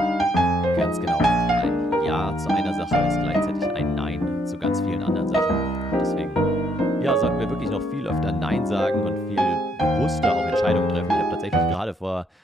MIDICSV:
0, 0, Header, 1, 2, 480
1, 0, Start_track
1, 0, Key_signature, -3, "major"
1, 0, Tempo, 430108
1, 375, Time_signature, 4, 2, 24, 8
1, 13107, End_track
2, 0, Start_track
2, 0, Title_t, "Grand piano"
2, 0, Program_c, 0, 0
2, 0, Note_on_c, 0, 55, 62
2, 0, Note_on_c, 0, 62, 53
2, 0, Note_on_c, 0, 63, 74
2, 0, Note_on_c, 0, 77, 98
2, 216, Note_off_c, 0, 77, 0
2, 222, Note_on_c, 0, 79, 107
2, 224, Note_off_c, 0, 55, 0
2, 227, Note_off_c, 0, 62, 0
2, 228, Note_off_c, 0, 63, 0
2, 378, Note_off_c, 0, 79, 0
2, 384, Note_on_c, 0, 41, 75
2, 408, Note_on_c, 0, 80, 102
2, 693, Note_off_c, 0, 80, 0
2, 709, Note_on_c, 0, 72, 94
2, 793, Note_off_c, 0, 41, 0
2, 856, Note_on_c, 0, 53, 51
2, 860, Note_on_c, 0, 56, 52
2, 861, Note_off_c, 0, 72, 0
2, 864, Note_on_c, 0, 63, 62
2, 903, Note_on_c, 0, 75, 90
2, 1180, Note_off_c, 0, 75, 0
2, 1182, Note_off_c, 0, 53, 0
2, 1184, Note_off_c, 0, 56, 0
2, 1186, Note_off_c, 0, 63, 0
2, 1198, Note_on_c, 0, 79, 99
2, 1337, Note_on_c, 0, 34, 87
2, 1345, Note_off_c, 0, 79, 0
2, 1384, Note_on_c, 0, 80, 116
2, 1660, Note_off_c, 0, 80, 0
2, 1664, Note_on_c, 0, 77, 101
2, 1749, Note_off_c, 0, 34, 0
2, 1759, Note_off_c, 0, 77, 0
2, 1816, Note_on_c, 0, 56, 59
2, 1821, Note_on_c, 0, 58, 60
2, 1830, Note_on_c, 0, 62, 67
2, 2141, Note_off_c, 0, 56, 0
2, 2144, Note_off_c, 0, 58, 0
2, 2145, Note_on_c, 0, 70, 92
2, 2148, Note_off_c, 0, 62, 0
2, 2154, Note_on_c, 0, 67, 62
2, 2295, Note_on_c, 0, 39, 62
2, 2708, Note_off_c, 0, 39, 0
2, 2737, Note_off_c, 0, 70, 0
2, 2777, Note_on_c, 0, 55, 49
2, 2777, Note_on_c, 0, 62, 49
2, 2778, Note_on_c, 0, 63, 58
2, 2783, Note_on_c, 0, 79, 97
2, 3053, Note_off_c, 0, 67, 0
2, 3102, Note_off_c, 0, 55, 0
2, 3102, Note_off_c, 0, 62, 0
2, 3102, Note_off_c, 0, 63, 0
2, 3249, Note_on_c, 0, 34, 65
2, 3249, Note_on_c, 0, 50, 61
2, 3268, Note_on_c, 0, 77, 96
2, 3271, Note_off_c, 0, 79, 0
2, 3284, Note_on_c, 0, 74, 75
2, 3665, Note_off_c, 0, 34, 0
2, 3665, Note_off_c, 0, 50, 0
2, 3707, Note_off_c, 0, 77, 0
2, 3732, Note_on_c, 0, 75, 90
2, 3737, Note_on_c, 0, 55, 51
2, 3745, Note_on_c, 0, 62, 46
2, 3748, Note_on_c, 0, 63, 59
2, 3802, Note_off_c, 0, 75, 0
2, 4023, Note_off_c, 0, 74, 0
2, 4039, Note_on_c, 0, 74, 78
2, 4062, Note_off_c, 0, 55, 0
2, 4064, Note_on_c, 0, 65, 50
2, 4066, Note_off_c, 0, 62, 0
2, 4068, Note_off_c, 0, 63, 0
2, 4223, Note_on_c, 0, 38, 60
2, 4633, Note_off_c, 0, 38, 0
2, 4689, Note_on_c, 0, 53, 50
2, 4697, Note_on_c, 0, 60, 42
2, 4706, Note_on_c, 0, 62, 58
2, 5019, Note_off_c, 0, 53, 0
2, 5023, Note_off_c, 0, 60, 0
2, 5027, Note_off_c, 0, 62, 0
2, 5178, Note_on_c, 0, 43, 74
2, 5178, Note_on_c, 0, 59, 68
2, 5438, Note_off_c, 0, 74, 0
2, 5450, Note_off_c, 0, 65, 0
2, 5591, Note_off_c, 0, 43, 0
2, 5591, Note_off_c, 0, 59, 0
2, 5654, Note_on_c, 0, 53, 54
2, 5656, Note_on_c, 0, 55, 50
2, 5659, Note_on_c, 0, 59, 52
2, 5667, Note_on_c, 0, 63, 60
2, 5963, Note_on_c, 0, 75, 100
2, 5982, Note_off_c, 0, 53, 0
2, 5983, Note_off_c, 0, 55, 0
2, 5984, Note_off_c, 0, 59, 0
2, 5984, Note_on_c, 0, 70, 72
2, 5989, Note_off_c, 0, 63, 0
2, 6134, Note_on_c, 0, 36, 68
2, 6549, Note_off_c, 0, 36, 0
2, 6602, Note_on_c, 0, 53, 50
2, 6605, Note_on_c, 0, 58, 52
2, 6607, Note_on_c, 0, 60, 52
2, 6611, Note_on_c, 0, 63, 55
2, 6614, Note_on_c, 0, 62, 45
2, 6620, Note_on_c, 0, 67, 79
2, 6633, Note_off_c, 0, 75, 0
2, 6890, Note_off_c, 0, 70, 0
2, 6936, Note_off_c, 0, 53, 0
2, 6937, Note_off_c, 0, 58, 0
2, 6939, Note_off_c, 0, 60, 0
2, 6941, Note_off_c, 0, 63, 0
2, 6942, Note_off_c, 0, 62, 0
2, 7096, Note_on_c, 0, 70, 92
2, 7099, Note_on_c, 0, 31, 74
2, 7104, Note_on_c, 0, 63, 60
2, 7111, Note_off_c, 0, 67, 0
2, 7512, Note_off_c, 0, 31, 0
2, 7542, Note_off_c, 0, 70, 0
2, 7570, Note_off_c, 0, 63, 0
2, 7575, Note_on_c, 0, 72, 84
2, 7578, Note_on_c, 0, 58, 50
2, 7583, Note_on_c, 0, 60, 54
2, 7584, Note_on_c, 0, 53, 57
2, 7587, Note_on_c, 0, 63, 61
2, 7588, Note_on_c, 0, 62, 51
2, 7895, Note_off_c, 0, 72, 0
2, 7904, Note_off_c, 0, 58, 0
2, 7904, Note_on_c, 0, 73, 80
2, 7907, Note_off_c, 0, 53, 0
2, 7907, Note_off_c, 0, 60, 0
2, 7909, Note_off_c, 0, 62, 0
2, 7909, Note_off_c, 0, 63, 0
2, 7911, Note_on_c, 0, 68, 56
2, 8066, Note_on_c, 0, 34, 66
2, 8476, Note_off_c, 0, 34, 0
2, 8536, Note_on_c, 0, 56, 44
2, 8542, Note_on_c, 0, 58, 43
2, 8542, Note_on_c, 0, 61, 54
2, 8863, Note_off_c, 0, 56, 0
2, 8866, Note_off_c, 0, 58, 0
2, 8866, Note_off_c, 0, 61, 0
2, 8982, Note_off_c, 0, 68, 0
2, 9031, Note_on_c, 0, 39, 69
2, 9290, Note_off_c, 0, 73, 0
2, 9438, Note_off_c, 0, 39, 0
2, 9494, Note_on_c, 0, 61, 44
2, 9495, Note_on_c, 0, 55, 55
2, 9498, Note_on_c, 0, 63, 48
2, 9504, Note_on_c, 0, 65, 61
2, 9809, Note_on_c, 0, 72, 77
2, 9822, Note_off_c, 0, 61, 0
2, 9823, Note_off_c, 0, 55, 0
2, 9824, Note_off_c, 0, 63, 0
2, 9827, Note_off_c, 0, 65, 0
2, 9834, Note_on_c, 0, 67, 66
2, 9976, Note_on_c, 0, 44, 66
2, 10390, Note_off_c, 0, 44, 0
2, 10444, Note_off_c, 0, 67, 0
2, 10451, Note_on_c, 0, 56, 50
2, 10457, Note_on_c, 0, 60, 47
2, 10461, Note_on_c, 0, 67, 55
2, 10463, Note_on_c, 0, 80, 94
2, 10475, Note_off_c, 0, 72, 0
2, 10780, Note_off_c, 0, 56, 0
2, 10784, Note_off_c, 0, 60, 0
2, 10786, Note_off_c, 0, 67, 0
2, 10931, Note_on_c, 0, 79, 92
2, 10941, Note_on_c, 0, 39, 73
2, 10941, Note_on_c, 0, 72, 72
2, 10953, Note_off_c, 0, 80, 0
2, 11353, Note_off_c, 0, 39, 0
2, 11418, Note_on_c, 0, 56, 51
2, 11418, Note_on_c, 0, 60, 47
2, 11418, Note_on_c, 0, 77, 102
2, 11424, Note_on_c, 0, 67, 62
2, 11427, Note_off_c, 0, 79, 0
2, 11726, Note_off_c, 0, 72, 0
2, 11737, Note_off_c, 0, 77, 0
2, 11743, Note_on_c, 0, 72, 98
2, 11744, Note_off_c, 0, 56, 0
2, 11744, Note_off_c, 0, 60, 0
2, 11747, Note_off_c, 0, 67, 0
2, 11754, Note_on_c, 0, 68, 62
2, 11909, Note_on_c, 0, 41, 73
2, 12317, Note_off_c, 0, 41, 0
2, 12377, Note_on_c, 0, 56, 50
2, 12384, Note_on_c, 0, 63, 50
2, 12386, Note_on_c, 0, 65, 48
2, 12388, Note_on_c, 0, 80, 99
2, 12391, Note_on_c, 0, 67, 63
2, 12402, Note_off_c, 0, 72, 0
2, 12655, Note_off_c, 0, 68, 0
2, 12703, Note_off_c, 0, 56, 0
2, 12707, Note_off_c, 0, 63, 0
2, 12708, Note_off_c, 0, 65, 0
2, 12710, Note_off_c, 0, 67, 0
2, 12864, Note_on_c, 0, 40, 72
2, 12864, Note_on_c, 0, 78, 100
2, 12875, Note_off_c, 0, 80, 0
2, 12879, Note_on_c, 0, 74, 65
2, 13107, Note_off_c, 0, 40, 0
2, 13107, Note_off_c, 0, 74, 0
2, 13107, Note_off_c, 0, 78, 0
2, 13107, End_track
0, 0, End_of_file